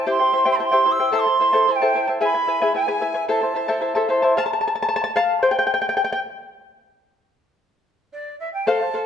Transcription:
0.07 charango E4 G4 C5 E5 G5, quena C6
0.20 charango E4 C5 G5
0.33 charango E4 C5 E5 G5
0.45 charango E4 G4 C5 E5 G5
0.50 quena C6
0.55 charango E5, quena A5
0.60 charango E4 C5 G5
0.65 quena C6
0.72 charango E4 G4 C5 E5 G5
0.85 charango E4 C5 E5 G5
0.91 quena E6
1.00 charango E4 C5 G5
1.12 charango E4 A4 C5 E5 A5
1.19 quena C6
1.27 charango E4 C5 A5
1.40 charango E4 C5 E5 A5
1.53 charango E4 A4 C5 E5 A5
1.68 charango E4 C5 E5 A5, quena G#5
1.75 quena G5
1.82 charango E4 A4 C5 E5 A5
1.94 charango E4 C5 E5 A5
2.07 charango E4 C5 A5
2.21 charango E4 G#4 B4 E5 G#5, quena B5
2.34 charango E4 B4 G#5
2.47 charango E4 B4 E5 G#5
2.62 charango E4 G#4 B4 E5 G#5
2.74 charango E4 B4 E5 G#5, quena G#5
2.88 charango E4 G#4 B4 E5 G#5
3.01 charango E4 B4 E5 G#5
3.14 charango E4 B4 G#5
3.28 charango E4 A4 C5 E5 A5, quena A5
3.41 charango E4 C5 A5
3.55 charango E4 C5 E5 A5
3.68 charango E4 A4 C5 E5 A5
3.81 charango E4 C5 E5 A5
3.95 charango E4 A4 C5 E5 A5
4.09 charango E4 C5 E5 A5
4.22 charango E4 C5 A5
4.37 charango F5 A5
4.46 charango A5
4.53 charango A5
4.61 charango A5
4.68 charango A5
4.75 charango A5
4.83 charango A5
4.89 charango A5
4.96 charango A5
5.04 charango A5
5.16 charango F5 A5
5.43 charango C5 G5
5.51 charango G5
5.59 charango G5
5.67 charango G5
5.74 charango G5
5.82 charango G5
5.89 charango G5
5.97 charango G5
6.04 charango G5
6.13 charango G5
8.12 quena D5
8.39 quena E5
8.53 quena G5
8.66 charango A4 C5 F5, quena A5
8.81 charango C5 F5
8.94 charango A4 C5 F5

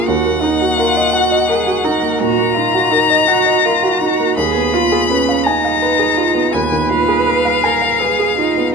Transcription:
0.06 grand piano D#2, cello F#4, violin F#5
0.26 grand piano A#3
0.42 cello D#4, grand piano D#4
0.61 grand piano F#4
0.78 cello F4, grand piano A#4
0.97 grand piano D#5
1.13 cello F#4, grand piano F#5
1.31 grand piano D#5
1.48 cello G#4, grand piano A#4
1.67 grand piano F#4
1.84 grand piano D#4, cello A#4
2.02 grand piano A#3
2.19 grand piano A#2, cello F#4, violin A#5
2.38 grand piano A#3
2.55 grand piano D#4, cello F4
2.74 grand piano F#4
2.91 cello D#4, grand piano A#4
3.10 grand piano D#5
3.27 cello F#4, grand piano F#5
3.46 grand piano D#5
3.65 cello F4, grand piano A#4
3.83 grand piano F#4
4.01 grand piano D#4, cello F#4
4.20 grand piano A#3
4.37 grand piano D#2, cello G#4, violin B5
4.54 grand piano B3
4.73 cello F4, grand piano F4
4.92 grand piano G#4
5.10 cello C#4, grand piano B4
5.29 grand piano F5
5.44 cello D#4, grand piano G#5, violin A#5
5.65 grand piano F5
5.82 grand piano B4
5.99 grand piano G#4
6.17 grand piano F4
6.34 grand piano B3
6.52 grand piano D#2, cello B4, violin G#5
6.71 grand piano D#3
6.89 grand piano F4, violin F5
7.08 grand piano G#4
7.26 grand piano B4
7.45 grand piano F5
7.64 cello A#4, grand piano G#5
7.82 grand piano F5
8.00 cello G#4, grand piano B4
8.19 grand piano G#4
8.38 cello D#4, grand piano F4
8.57 grand piano B3

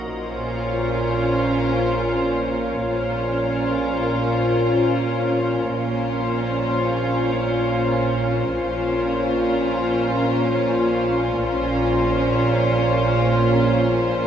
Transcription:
0.01 double bass section A#1, cello section A#2, ambient pad C#4 F4 A#4, viola section C#4, violin section F4 C5
2.88 double bass section A#1, cello section A#2, viola section C#4, ambient pad C#4 F4 A#4, violin section F4 C5
5.73 double bass section A#1, cello section A#2, ambient pad C#4 F4 A#4, viola section C#4, violin section F4 C5
8.59 double bass section A#1, cello section A#2, ambient pad C#4 F4 A#4, viola section C#4, violin section F4 C5
11.44 double bass section A#1, cello section A#2, viola section C#4, ambient pad C#4 F4 A#4, violin section F4 C5

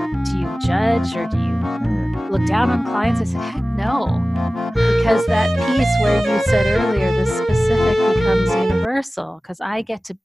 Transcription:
Already playing: clarinet D#4
0.12 picked electric bass C2, clarinet C#4, darbuka tek
0.40 accordion F3 A3 C4 F4, darbuka tek
0.44 clarinet C4
0.54 darbuka tek
0.64 picked electric bass F2, clarinet C4, darbuka dum
0.73 clarinet C#4
0.78 clarinet C4, darbuka tek
0.90 accordion F3 A3 C4 F4, darbuka tek
1.11 accordion F3 A3 C4 F4, clarinet A3, darbuka tek
1.33 picked electric bass F2, clarinet A#3, darbuka dum
1.47 darbuka tek
1.61 accordion F#3 A#3 D#4 F#4, clarinet C#4, darbuka tek
1.84 picked electric bass A#1, clarinet D#4, darbuka tek
2.12 accordion F#3 A#3 D#4 F#4, clarinet C#4, darbuka tek
2.26 darbuka tek
2.34 picked electric bass F2, clarinet D#4, darbuka dum
2.51 clarinet D#4, darbuka tek
2.60 accordion F#3 A#3 D#4 F#4, darbuka tek
2.64 clarinet C#4
2.84 accordion F#3 A#3 D#4 F#4, clarinet C4, darbuka tek
3.04 picked electric bass F2, clarinet A#3, darbuka dum
3.22 darbuka tek
3.33 accordion F3 A3 C4 F4, clarinet A3, darbuka tek
3.52 clarinet C4
3.56 picked electric bass C2, darbuka tek
3.61 clarinet A#3
3.73 darbuka tek
3.83 accordion F3 A3 C4 F4, darbuka tek
3.89 clarinet C4
3.94 clarinet A#3
3.99 clarinet C4
4.06 picked electric bass F2, darbuka dum
4.11 clarinet A#3
4.23 darbuka tek
4.32 accordion F3 A3 C4 F4, darbuka tek
4.47 darbuka tek
4.53 accordion F3 A3 C4 F4, clarinet A3
4.57 darbuka tek
4.69 darbuka tek
4.75 picked electric bass A#1, clarinet A#4, violin A#4
4.80 darbuka dum
5.04 accordion F3 A#3 C#4 F4 A#4, clarinet A#4, violin A#4, darbuka tek
5.28 picked electric bass F2, clarinet D#5, violin D#5, darbuka tek
5.57 accordion F3 A#3 C#4 F4 A#4, clarinet C#5, violin C#5, darbuka tek
5.68 darbuka tek
5.77 picked electric bass A#1, clarinet F5, darbuka dum
5.81 violin F5
6.04 accordion F3 A#3 C#4 F4 A#4, clarinet D#5, violin D#5, darbuka tek
6.24 accordion F3 A#3 C#4 F4 A#4, clarinet C#5, violin C#5, darbuka tek
6.46 picked electric bass F1, clarinet C5, violin C5, darbuka dum
6.76 accordion F3 A3 C4 F4 A4, clarinet A#4, violin A#4, darbuka tek
6.96 picked electric bass C2, violin A4, clarinet A4, darbuka tek
7.26 accordion F3 A3 C4 F4, clarinet A#4, violin A#4, darbuka tek
7.30 accordion A4
7.42 darbuka tek
7.49 picked electric bass F1, clarinet A4, violin A4, darbuka dum
7.77 accordion F3 A3 C4 F4 A4, darbuka tek
7.97 accordion F3 A3 C4 F4 A4, darbuka tek
8.16 picked electric bass A#1, violin A#4
8.20 clarinet A#4, darbuka dum
8.47 accordion F3 A#3 C#4 F4 A#4, violin A4, clarinet A4, darbuka tek
8.70 picked electric bass F2, clarinet A#4, violin A#4, darbuka tek

